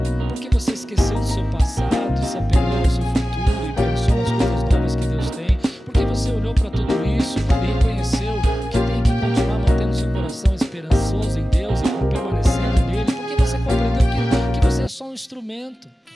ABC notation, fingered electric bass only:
X:1
M:4/4
L:1/16
Q:"Swing 16ths" 1/4=97
K:Bbdor
V:1 name="Fingered electric bass" clef=bass
=B,,,2 z4 A,,,4 z _B,,, z C,, z A,,, | B,,,8 B,,,2 B,, B,, B,,,2 =B,,,2- | =B,,,2 z4 A,,,4 z _B,,, z C,, z A,,, | B,,,8 B,,,2 B,, B,, B,,,2 =B,,,2- |
=B,,,2 z4 A,,,4 z _B,,, z C,, z A,,, | B,,,4 z2 B,,,2 B,,,2 B,,, B,, B,,,2 =B,,,2 |]